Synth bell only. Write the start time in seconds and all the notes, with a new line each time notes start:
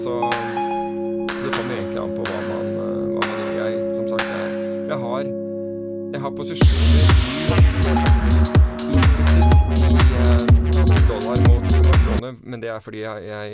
0.22 G#5
0.32 G#5
0.57 G#5
0.71 G#5
7.96 G#5
8.06 G#5
9.42 G#5
9.51 G#5